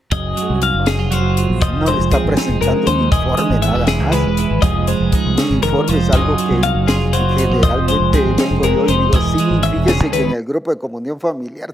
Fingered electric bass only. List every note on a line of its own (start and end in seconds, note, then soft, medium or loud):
0.12 0.32 F#1 medium
0.50 0.70 C2 medium
0.74 0.99 F#1 medium
0.99 1.25 F1 medium
1.25 1.45 F#1 medium
1.50 1.60 A#1 medium
1.62 1.92 F1 loud
1.99 2.09 F1 medium
2.24 2.34 G#1 medium
2.49 2.59 F1 medium
2.61 2.72 F1 medium
2.87 3.07 D#2 medium
3.12 3.32 E1 medium
3.50 3.70 G#1 medium
3.75 4.00 E1 medium
4.00 4.25 C#2 medium
4.25 4.45 E1 medium
4.51 4.60 G#1 medium
4.62 4.93 F1 loud
5.00 5.10 F1 loud
5.25 5.35 C2 medium
5.50 5.60 G#1 medium
5.63 5.73 F1 medium
5.89 6.08 F1 medium
6.13 6.33 F#1 medium
6.50 6.71 C2 medium
6.75 7.00 F#1 medium
7.00 7.25 F1 medium
7.25 7.45 F#1 medium
7.50 7.60 A#1 medium
7.63 7.93 F1 loud
8.00 8.10 F1 medium
8.25 8.35 G#1 medium
8.51 8.61 F1 medium
8.62 8.73 F1 medium
8.88 9.08 F1 medium
9.13 9.33 E1 medium
9.51 9.71 G#1 medium
9.76 10.00 E1 medium
10.00 10.25 C#2 medium
10.25 10.35 E1 medium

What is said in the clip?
Un informe nada más. No le está presentando un informe nada más. Un informe es algo que, que generalmente vengo yo y digo, sí, fíjese que en el grupo de comunión familiar